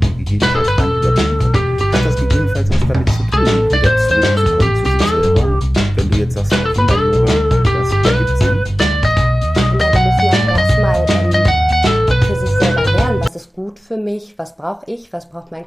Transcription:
0.02 E1, kick, closed hi-hat
0.26 G1, closed hi-hat
0.40 E1 B4, snare, closed hi-hat
0.55 G#4 A4
0.64 G1 B4, closed hi-hat
0.78 E1 A4, kick, closed hi-hat
1.02 B1, closed hi-hat
1.16 D2, snare, closed hi-hat
1.40 B1, kick, closed hi-hat
1.54 E1 G4, kick, closed hi-hat
1.78 G1 G4, closed hi-hat
1.92 B1 B4, snare, closed hi-hat
2.17 C2, closed hi-hat
2.30 G1, kick, closed hi-hat
2.55 G1, closed hi-hat
2.69 D2, snare
2.82 mid tom
2.94 E1, floor tom
3.07 A1, kick, closed hi-hat, splash
3.32 C2 A4, closed hi-hat
3.45 A1, snare, closed hi-hat
3.70 C2 D5, closed hi-hat
3.84 A1 C5, kick, closed hi-hat
4.08 E2 C5, closed hi-hat
4.22 G2, snare, closed hi-hat
4.37 A4
4.46 E2, kick, closed hi-hat
4.60 A1 G4, kick, closed hi-hat
4.85 C2 G4, closed hi-hat
4.99 E2 A4, snare, closed hi-hat
5.23 F#2, closed hi-hat
5.36 C2, kick, closed hi-hat
5.45 G4
5.61 C2, closed hi-hat
5.74 G1, snare, closed hi-hat
5.98 D#2, kick, closed hi-hat
6.12 E1, kick, closed hi-hat
6.36 G1, closed hi-hat
6.50 E1 B4, snare, closed hi-hat
6.65 A4
6.74 G1, closed hi-hat
6.78 B4
6.88 E1 A4, kick, snare, closed hi-hat
7.13 B1, closed hi-hat
7.27 D2, snare, closed hi-hat
7.51 B1, kick, closed hi-hat
7.65 E1 G4, kick, closed hi-hat
7.89 G1 G4, closed hi-hat
8.03 B1 B4, snare, closed hi-hat
8.27 C2, closed hi-hat
8.41 G1, kick, snare, closed hi-hat
8.65 G1, closed hi-hat
8.79 D2 D5, snare, closed hi-hat
9.03 A1 D#5, kick, closed hi-hat
9.17 B1, kick, closed hi-hat
9.41 D#2, closed hi-hat
9.55 B1, snare, closed hi-hat
9.79 D#2 D#5, closed hi-hat
9.93 B1 F#5, kick, snare, closed hi-hat
10.17 F#2 F#5, closed hi-hat
10.31 A2 D5, snare, closed hi-hat
10.48 D5
10.55 F#2 D#5, kick, closed hi-hat
10.69 B1, kick, closed hi-hat
10.94 D#2, closed hi-hat
11.07 F#2, snare, closed hi-hat
11.31 G2 D#5, closed hi-hat
11.45 D#2 F#5, kick, snare, closed hi-hat
11.69 D#2 F#5, closed hi-hat
11.83 A1, snare, closed hi-hat
11.87 A4
12.07 B1 B4, kick, closed hi-hat
12.22 E1, kick, closed hi-hat
12.46 G1, closed hi-hat
12.60 E1, snare, closed hi-hat
12.78 A#4
12.84 G1 B4, closed hi-hat
12.98 E1, kick, closed hi-hat
13.23 B1, closed hi-hat

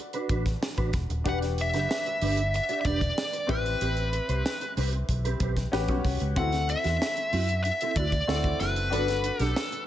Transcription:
Already playing: D4 F#4 A4 B4
0.13 D4 F#4 B4, closed hi-hat
0.29 A1 D4 F#4 B4, kick, closed hi-hat
0.45 muted clean electric guitar stroke, kick, snare, closed hi-hat
0.61 muted clean electric guitar stroke, snare
0.77 A1 D4 F#4 B4, kick, closed hi-hat
0.93 E1, muted clean electric guitar stroke, kick, snare, closed hi-hat
1.10 D#1, muted clean electric guitar stroke, closed hi-hat
1.24 E1 D4 F#4 G4 B4, kick, closed hi-hat
1.29 F#5
1.42 muted clean electric guitar stroke, snare, closed hi-hat
1.58 E5, muted clean electric guitar stroke, closed hi-hat
1.74 F#1 D4 G4 B4, snare, closed hi-hat
1.90 muted clean electric guitar stroke, snare
2.06 muted clean electric guitar stroke, closed hi-hat
2.22 G1 D4 G4 B4, open hi-hat
2.37 muted clean electric guitar stroke, closed hi-hat
2.54 E5, muted clean electric guitar stroke, closed hi-hat
2.69 D4 G4 D5, closed hi-hat
2.81 E5
2.85 E1 D4 G4 B4 D5, kick, closed hi-hat
3.01 muted clean electric guitar stroke, kick, closed hi-hat
3.18 snare
3.33 muted clean electric guitar stroke, closed hi-hat
3.47 A1 C4 E4 G4 B4, kick, closed hi-hat
3.65 muted clean electric guitar stroke, closed hi-hat
3.81 A1 C4 G4 B4, closed hi-hat
3.97 muted clean electric guitar stroke, closed hi-hat
4.12 muted clean electric guitar stroke, closed hi-hat
4.28 C2 C4 G4 C5, closed hi-hat
4.45 muted clean electric guitar stroke, snare
4.61 muted clean electric guitar stroke, closed hi-hat
4.77 C2 C4 G4 B4, open hi-hat
4.93 muted clean electric guitar stroke, closed hi-hat
5.09 B1, muted clean electric guitar stroke, kick, closed hi-hat
5.25 C4 G4 B4, closed hi-hat
5.40 B1 C4 G4 B4, kick, closed hi-hat
5.57 muted clean electric guitar stroke, kick, snare, closed hi-hat
5.72 A1 C#4 F#4 G4 B4, muted clean electric guitar stroke, snare
5.88 B1 G3 C#4 F#4, kick, closed hi-hat
6.05 C2, muted clean electric guitar stroke, kick, snare, open hi-hat
6.20 C#2, muted clean electric guitar stroke, closed hi-hat
6.36 D2 C4 E4 F#4 A4 F#5, kick, closed hi-hat
6.52 muted clean electric guitar stroke, snare, closed hi-hat
6.69 E5, muted clean electric guitar stroke, closed hi-hat
6.84 E2 C4 E4 F#4, snare, closed hi-hat
7.01 muted clean electric guitar stroke, snare
7.17 muted clean electric guitar stroke, closed hi-hat
7.32 F#2 C4 E4 F#4, open hi-hat
7.49 muted clean electric guitar stroke, closed hi-hat
7.64 E5, muted clean electric guitar stroke, closed hi-hat
7.81 C4 E4 A4, closed hi-hat
7.96 D2 C4 E4 F#4 D5, kick, closed hi-hat
8.12 muted clean electric guitar stroke, kick, closed hi-hat
8.27 D2 C4 E4 F#4 A4, snare
8.44 muted clean electric guitar stroke, kick, closed hi-hat
8.60 F#1 C4 E4 F#4 B4, snare, closed hi-hat
8.76 muted clean electric guitar stroke, closed hi-hat
8.90 G1 B3 D4 F#4 A4 B4, closed hi-hat
9.08 muted clean electric guitar stroke, snare, closed hi-hat
9.24 muted clean electric guitar stroke, closed hi-hat
9.39 B1 B3 D4 G4, snare, closed hi-hat
9.44 A4
9.56 muted clean electric guitar stroke, snare
9.72 muted clean electric guitar stroke, closed hi-hat

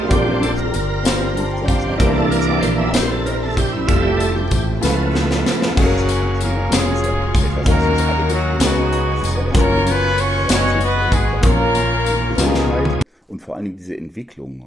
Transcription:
Already playing: A2 C4 D#4 F4 A4 C5 C6
0.08 A#1 A#2 G3 C4 D4 F4 G4 A#4 D5 G5 A#5, kick, closed hi-hat
0.42 A4, closed hi-hat, tambourine
0.57 A#4
0.74 G1, closed hi-hat, tambourine
1.03 C4 D4 F4 G4, snare, closed hi-hat, tambourine
1.07 C5
1.37 A5, closed hi-hat
1.53 G5
1.65 G3 C4 D4 F5, kick, closed hi-hat
1.70 tambourine
1.97 C2 C3 E3 A#3 C4 D4 E4 G4 A#4 E5, kick, closed hi-hat
2.16 A4
2.31 A#4, closed hi-hat, tambourine
2.47 D5
2.61 A#1 C5, closed hi-hat, tambourine
2.78 E5
2.92 C4 D4 E4 G4 A#4 C5, snare, closed hi-hat, tambourine
3.02 C5
3.10 A4
3.26 A#4, closed hi-hat
3.43 A4
3.57 G4, kick, closed hi-hat, tambourine
3.72 E4
3.86 F1 G3 A3 C4 E4 F4 G4 A4 C5 E5 G5 A5, kick, closed hi-hat
4.02 G4
4.17 A4, closed hi-hat, tambourine
4.35 G4
4.51 A1, kick, closed hi-hat, tambourine
4.80 C#2 C#3 F3 A3 B3 C#4 E4 F4 A4 B4 C#5 E5 A5 B5, snare, tambourine
5.15 snare
5.31 snare
5.46 snare, tambourine
5.62 snare
5.75 F#1 F#3 A3 A#3 C#4 F#4 G#4 A4 F5, kick, crash
5.85 A#3 A#4
6.09 closed hi-hat, tambourine
6.41 A#3 A#4, closed hi-hat, tambourine
6.69 F1 F#3 C#4 F4 G#4, closed hi-hat, tambourine
6.73 G#3 C#4 F4 G#4 C#5, snare
7.04 closed hi-hat
7.35 C#2, kick, closed hi-hat, tambourine
7.39 G#3 G#4
7.64 D#2 D#3 F#3 C#4 D#4 F#4 A#4 F5, kick, closed hi-hat
7.68 A#3 C#4 F#4 A#4
7.98 closed hi-hat, tambourine
8.29 F#3 F#4, closed hi-hat, tambourine
8.58 C#2 C#3 F#3 B3 C#4 D#4 F#4 G#4, snare, closed hi-hat, tambourine
8.63 F#3 B3 D#4 F#4 A#4
8.69 B4
8.93 closed hi-hat
9.23 F1, closed hi-hat, tambourine
9.52 F#1 F#3 C#4 F4 G#4 A#4 B4, kick, closed hi-hat
9.57 A#3 C#4 F4 A#4
9.62 C#5
9.87 B3 B4, closed hi-hat, tambourine
10.18 C#4 C#5, closed hi-hat, tambourine
10.47 F#1 B3 D#4 F#4 B4 D5, snare, closed hi-hat, tambourine
10.51 B3 C#4 D#4 F4 C#5
10.57 F#4 D#5
10.81 B3 B4, closed hi-hat
11.12 G#1 G#3 G#4, kick, closed hi-hat, tambourine
11.41 A#1 A#2 A#3 C#4 F4 A#4 C#5, kick, closed hi-hat
11.45 A#3 C#4 A#4
11.75 closed hi-hat, tambourine
12.06 closed hi-hat, tambourine
12.36 C#2 C#3 F3 B3 C#4 D#4 F4 G#4, snare, tambourine
12.40 G4
12.46 G#4
12.54 snare
12.69 B5
12.85 mid tom

